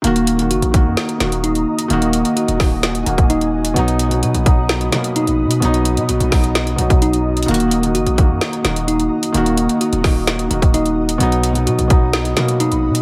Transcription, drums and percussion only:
0.04 closed hi-hat
0.16 closed hi-hat
0.27 closed hi-hat
0.39 closed hi-hat
0.51 closed hi-hat
0.62 closed hi-hat
0.74 kick, closed hi-hat
0.97 snare, closed hi-hat
1.09 closed hi-hat
1.20 snare, closed hi-hat
1.32 closed hi-hat
1.44 closed hi-hat
1.55 closed hi-hat
1.79 closed hi-hat
1.90 closed hi-hat
2.02 closed hi-hat
2.13 closed hi-hat
2.25 closed hi-hat
2.37 closed hi-hat
2.48 closed hi-hat
2.60 kick, snare, open hi-hat
2.83 snare, closed hi-hat
2.95 closed hi-hat
3.06 closed hi-hat
3.18 kick, closed hi-hat
3.30 closed hi-hat
3.41 closed hi-hat
3.65 closed hi-hat
3.76 closed hi-hat
3.88 closed hi-hat
3.99 closed hi-hat
4.11 closed hi-hat
4.23 closed hi-hat
4.34 closed hi-hat
4.46 kick, closed hi-hat
4.69 snare, closed hi-hat
4.81 closed hi-hat
4.92 snare, closed hi-hat
5.04 closed hi-hat
5.16 closed hi-hat
5.27 closed hi-hat
5.51 closed hi-hat
5.62 closed hi-hat
5.74 closed hi-hat
5.85 closed hi-hat
5.97 closed hi-hat
6.09 closed hi-hat
6.20 closed hi-hat
6.32 kick, snare, closed hi-hat, open hi-hat
6.44 closed hi-hat
6.55 snare, closed hi-hat
6.67 closed hi-hat
6.78 closed hi-hat
6.90 kick, closed hi-hat
7.02 closed hi-hat
7.13 closed hi-hat
7.37 closed hi-hat
7.43 closed hi-hat
7.48 closed hi-hat
7.54 closed hi-hat
7.60 closed hi-hat
7.71 closed hi-hat
7.83 closed hi-hat
7.95 closed hi-hat
8.07 closed hi-hat
8.18 kick, closed hi-hat
8.41 snare, closed hi-hat
8.53 closed hi-hat
8.65 snare, closed hi-hat
8.76 closed hi-hat
8.88 closed hi-hat
9.00 closed hi-hat
9.23 closed hi-hat
9.34 closed hi-hat
9.46 closed hi-hat
9.57 closed hi-hat
9.69 closed hi-hat
9.81 closed hi-hat
9.93 closed hi-hat
10.04 kick, snare, open hi-hat
10.27 snare, closed hi-hat
10.39 closed hi-hat
10.51 closed hi-hat
10.62 kick, closed hi-hat
10.74 closed hi-hat
10.86 closed hi-hat
11.09 closed hi-hat
11.20 closed hi-hat
11.32 closed hi-hat
11.43 closed hi-hat
11.55 closed hi-hat
11.67 closed hi-hat
11.79 closed hi-hat
11.90 kick, closed hi-hat
12.13 snare, closed hi-hat
12.25 closed hi-hat
12.37 snare, closed hi-hat
12.48 closed hi-hat
12.60 closed hi-hat
12.72 closed hi-hat
12.95 closed hi-hat

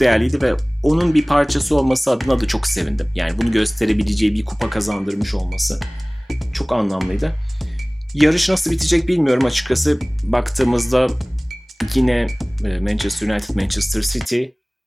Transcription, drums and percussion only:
0.29 shaker
0.40 kick, closed hi-hat, claves, shaker
0.59 closed hi-hat, shaker
0.89 shaker
1.01 finger snap, kick, closed hi-hat, shaker
1.18 closed hi-hat, claves, shaker
1.49 closed hi-hat, shaker
1.60 kick, closed hi-hat, shaker
1.78 closed hi-hat, shaker
1.91 claves
2.09 shaker
2.21 finger snap, kick, closed hi-hat, shaker
2.39 closed hi-hat, shaker
2.69 claves, shaker
2.81 kick, closed hi-hat, shaker
2.99 closed hi-hat, shaker
3.29 shaker
3.41 finger snap, kick, closed hi-hat, claves, shaker
3.59 closed hi-hat, shaker
3.89 closed hi-hat, shaker
4.01 kick, closed hi-hat, shaker
4.19 closed hi-hat, claves, shaker
4.50 shaker
4.61 finger snap, kick, closed hi-hat, shaker
4.80 closed hi-hat, shaker
4.91 claves
5.10 shaker
5.21 kick, closed hi-hat, shaker
5.40 closed hi-hat, shaker
5.52 claves
5.71 shaker
5.81 finger snap, kick, closed hi-hat, shaker
6.00 closed hi-hat, shaker
6.30 closed hi-hat, claves, shaker
6.41 kick, closed hi-hat, shaker
6.59 closed hi-hat, shaker
6.90 shaker
7.01 finger snap, kick, closed hi-hat, claves, shaker
7.19 closed hi-hat, shaker
7.49 shaker
7.61 kick, closed hi-hat, shaker
7.79 closed hi-hat, claves, shaker
8.09 shaker
8.21 finger snap, kick, closed hi-hat, shaker
8.39 closed hi-hat, shaker
8.50 claves
8.68 closed hi-hat, shaker
8.81 kick, closed hi-hat, shaker
8.99 closed hi-hat, shaker
9.29 claves, shaker
9.41 finger snap, kick, closed hi-hat, shaker
9.59 closed hi-hat, shaker
9.89 shaker
10.01 kick, closed hi-hat, claves, shaker
10.19 closed hi-hat, shaker
10.50 shaker
10.61 finger snap, kick, closed hi-hat, shaker
10.78 closed hi-hat, claves, shaker
11.09 closed hi-hat, shaker
11.21 kick, closed hi-hat, shaker
11.39 closed hi-hat, shaker
11.51 claves
11.69 shaker
11.80 finger snap, kick, closed hi-hat, shaker
11.98 closed hi-hat, shaker
12.28 claves, shaker
12.40 kick, closed hi-hat, shaker
12.58 closed hi-hat, shaker
12.88 closed hi-hat, shaker
13.01 finger snap, kick, closed hi-hat, claves, shaker
13.19 closed hi-hat, shaker
13.48 closed hi-hat, shaker
13.60 kick, closed hi-hat, shaker
13.78 closed hi-hat, claves, shaker
14.09 closed hi-hat, shaker
14.21 finger snap, kick, closed hi-hat, shaker

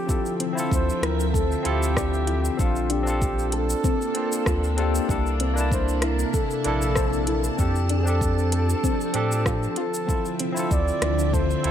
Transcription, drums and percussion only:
0.09 kick, shaker
0.26 shaker
0.40 closed hi-hat
0.58 shaker
0.72 kick, shaker
0.89 shaker
1.03 cross-stick, closed hi-hat
1.20 shaker
1.34 kick, shaker
1.52 shaker
1.65 closed hi-hat
1.83 shaker
1.97 kick, cross-stick, shaker
2.14 shaker
2.27 closed hi-hat
2.45 shaker
2.59 kick, shaker
2.76 shaker
2.90 closed hi-hat
3.07 shaker
3.22 kick, shaker
3.39 shaker
3.52 closed hi-hat
3.70 shaker
3.84 kick, shaker
4.02 shaker
4.15 closed hi-hat
4.32 shaker
4.46 kick, cross-stick, shaker
4.64 shaker
4.78 closed hi-hat
4.95 shaker
5.09 kick, shaker
5.26 shaker
5.40 closed hi-hat
5.57 shaker
5.72 kick, shaker
5.88 shaker
6.02 cross-stick, closed hi-hat
6.19 shaker
6.34 kick, shaker
6.51 shaker
6.64 closed hi-hat
6.82 shaker
6.95 kick, cross-stick, shaker
7.13 shaker
7.27 closed hi-hat
7.44 shaker
7.59 kick, shaker
7.76 shaker
7.89 closed hi-hat
8.07 shaker
8.21 kick, shaker
8.38 shaker
8.52 closed hi-hat
8.69 shaker
8.84 kick, shaker
9.01 shaker
9.14 closed hi-hat
9.32 shaker
9.46 kick, cross-stick, shaker
9.63 shaker
9.76 closed hi-hat
9.94 shaker
10.09 kick, shaker
10.25 shaker
10.39 closed hi-hat
10.57 shaker
10.71 kick, shaker
10.88 shaker
11.02 cross-stick, closed hi-hat
11.19 shaker
11.34 kick, shaker
11.50 shaker
11.64 closed hi-hat

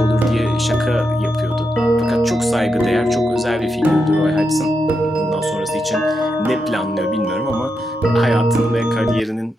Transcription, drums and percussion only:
0.22 kendang high, kendang low
0.46 kendang slap
0.74 kendang low
1.00 kendang slap
1.51 kendang slap
2.03 kendang slap
2.55 kendang slap
2.80 kendang high, kendang low
3.07 kendang slap
3.59 kendang slap
3.85 kendang high, kendang low
4.63 kendang slap
4.89 kendang high, kendang low
5.16 kendang slap
5.68 kendang slap
6.19 kendang slap
6.45 kendang high
6.71 kendang slap
7.25 kendang slap
7.50 kendang low
7.77 kendang slap
8.02 kendang low
8.55 kendang high, kendang low
8.82 kendang slap
9.08 kendang low

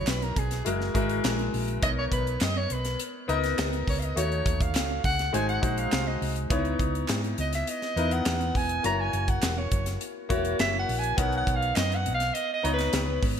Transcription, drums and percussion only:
0.07 snare, clap, closed hi-hat
0.22 closed hi-hat
0.36 kick, closed hi-hat
0.51 snare, closed hi-hat
0.66 closed hi-hat
0.81 snare
0.95 kick, closed hi-hat
1.09 closed hi-hat
1.24 snare, clap, closed hi-hat
1.39 closed hi-hat
1.54 open hi-hat
1.68 closed hi-hat
1.82 kick, closed hi-hat
2.12 kick, closed hi-hat
2.27 closed hi-hat
2.41 snare, clap, closed hi-hat
2.70 closed hi-hat
2.85 snare, closed hi-hat
2.99 closed hi-hat
3.29 closed hi-hat
3.44 snare, closed hi-hat
3.58 snare, clap, closed hi-hat
3.73 closed hi-hat
3.88 kick, open hi-hat
4.02 closed hi-hat
4.17 closed hi-hat
4.32 closed hi-hat
4.46 kick, closed hi-hat
4.61 kick, closed hi-hat
4.75 snare, clap, closed hi-hat
5.04 kick, open hi-hat
5.19 snare, closed hi-hat
5.34 closed hi-hat
5.49 closed hi-hat
5.63 kick, closed hi-hat
5.78 closed hi-hat
5.92 snare, clap, closed hi-hat
6.22 open hi-hat
6.36 closed hi-hat
6.50 kick, closed hi-hat
6.65 closed hi-hat
6.79 kick, closed hi-hat
6.95 closed hi-hat
7.08 snare, clap, closed hi-hat
7.24 closed hi-hat
7.38 closed hi-hat
7.53 snare, closed hi-hat
7.67 closed hi-hat
7.82 snare, closed hi-hat
7.97 closed hi-hat
8.11 closed hi-hat
8.25 snare, clap, closed hi-hat
8.41 closed hi-hat
8.55 kick, open hi-hat
8.69 closed hi-hat
8.84 closed hi-hat
9.13 closed hi-hat
9.28 kick, closed hi-hat
9.42 snare, clap, closed hi-hat
9.71 kick, closed hi-hat
9.86 snare, closed hi-hat
10.01 closed hi-hat
10.30 kick, closed hi-hat
10.45 closed hi-hat
10.59 snare, clap, closed hi-hat
10.89 open hi-hat
11.03 closed hi-hat
11.18 kick, closed hi-hat
11.32 closed hi-hat
11.47 kick, closed hi-hat
11.62 closed hi-hat
11.76 snare, clap, closed hi-hat
11.92 closed hi-hat
12.06 closed hi-hat
12.20 snare, closed hi-hat
12.35 closed hi-hat
12.65 closed hi-hat
12.79 snare, closed hi-hat
12.93 snare, clap, closed hi-hat
13.23 kick, open hi-hat

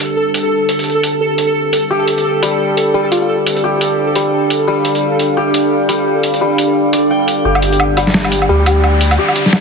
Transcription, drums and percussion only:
0.34 closed hi-hat
0.69 closed hi-hat
0.79 closed hi-hat
0.84 closed hi-hat
0.90 closed hi-hat
1.03 closed hi-hat
1.38 closed hi-hat
1.73 closed hi-hat
2.08 closed hi-hat
2.18 closed hi-hat
2.43 closed hi-hat
2.77 closed hi-hat
3.12 closed hi-hat
3.46 closed hi-hat
3.57 closed hi-hat
3.81 closed hi-hat
4.16 closed hi-hat
4.50 closed hi-hat
4.85 closed hi-hat
4.95 closed hi-hat
5.20 closed hi-hat
5.54 closed hi-hat
5.89 closed hi-hat
6.23 closed hi-hat
6.34 closed hi-hat
6.58 closed hi-hat
6.93 closed hi-hat
7.28 closed hi-hat
7.55 low woodblock
7.62 closed hi-hat
7.73 closed hi-hat
7.80 low woodblock
7.97 closed hi-hat, low woodblock
8.07 snare
8.14 snare
8.24 low woodblock
8.32 closed hi-hat
8.42 low woodblock
8.66 closed hi-hat, low woodblock
8.84 low woodblock
9.01 closed hi-hat
9.11 closed hi-hat, low woodblock
9.28 low woodblock
9.36 closed hi-hat
9.46 snare
9.53 snare, low woodblock

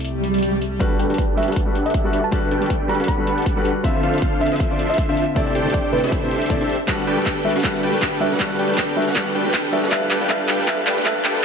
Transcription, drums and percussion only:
0.00 closed hi-hat
0.05 closed hi-hat
0.24 closed hi-hat
0.34 closed hi-hat
0.38 closed hi-hat
0.43 closed hi-hat
0.62 closed hi-hat
0.80 kick, closed hi-hat
0.99 closed hi-hat
1.10 closed hi-hat
1.14 closed hi-hat
1.18 kick, closed hi-hat
1.37 closed hi-hat
1.43 closed hi-hat
1.48 closed hi-hat
1.52 closed hi-hat
1.56 kick, closed hi-hat
1.75 closed hi-hat
1.86 closed hi-hat
1.90 closed hi-hat
1.94 kick, closed hi-hat
2.13 closed hi-hat
2.32 kick, closed hi-hat
2.51 closed hi-hat
2.62 closed hi-hat
2.66 closed hi-hat
2.70 kick, closed hi-hat
2.89 closed hi-hat
2.95 closed hi-hat
3.00 closed hi-hat
3.04 closed hi-hat
3.08 kick, closed hi-hat
3.27 closed hi-hat
3.38 closed hi-hat
3.42 closed hi-hat
3.46 kick, closed hi-hat
3.65 closed hi-hat
3.84 kick, closed hi-hat
4.03 closed hi-hat
4.14 closed hi-hat
4.18 closed hi-hat
4.22 kick, closed hi-hat
4.41 closed hi-hat
4.46 closed hi-hat
4.52 closed hi-hat
4.56 closed hi-hat
4.60 kick, closed hi-hat
4.79 closed hi-hat
4.90 closed hi-hat
4.94 closed hi-hat
4.98 kick, closed hi-hat
5.17 closed hi-hat
5.36 kick, closed hi-hat
5.55 closed hi-hat
5.66 closed hi-hat
5.70 closed hi-hat
5.74 kick, closed hi-hat
5.93 closed hi-hat
5.98 closed hi-hat
6.04 closed hi-hat
6.08 closed hi-hat
6.12 kick, closed hi-hat
6.31 closed hi-hat
6.42 closed hi-hat
6.46 closed hi-hat
6.50 kick, closed hi-hat
6.69 closed hi-hat
6.88 kick, clap, closed hi-hat
7.07 closed hi-hat
7.18 closed hi-hat
7.22 closed hi-hat
7.26 kick, clap, closed hi-hat
7.45 closed hi-hat
7.50 closed hi-hat
7.56 closed hi-hat
7.60 closed hi-hat
7.64 kick, clap, closed hi-hat
7.83 closed hi-hat
7.94 closed hi-hat
7.98 closed hi-hat
8.02 kick, clap, closed hi-hat
8.21 open hi-hat
8.40 kick, clap, closed hi-hat
8.59 closed hi-hat
8.69 closed hi-hat
8.74 closed hi-hat
8.78 kick, clap, closed hi-hat
8.97 closed hi-hat
9.02 closed hi-hat
9.07 closed hi-hat
9.12 closed hi-hat
9.16 kick, clap, closed hi-hat
9.35 closed hi-hat
9.45 closed hi-hat
9.50 closed hi-hat
9.54 kick, clap, closed hi-hat
9.73 open hi-hat
9.92 kick, clap, closed hi-hat
10.11 clap, closed hi-hat
10.21 closed hi-hat
10.26 closed hi-hat
10.30 kick, clap, closed hi-hat
10.49 clap, closed hi-hat
10.54 closed hi-hat
10.59 closed hi-hat
10.64 closed hi-hat
10.68 kick, clap, closed hi-hat
10.87 clap, closed hi-hat
10.97 closed hi-hat
11.02 closed hi-hat
11.06 kick, clap, closed hi-hat
11.25 clap, open hi-hat

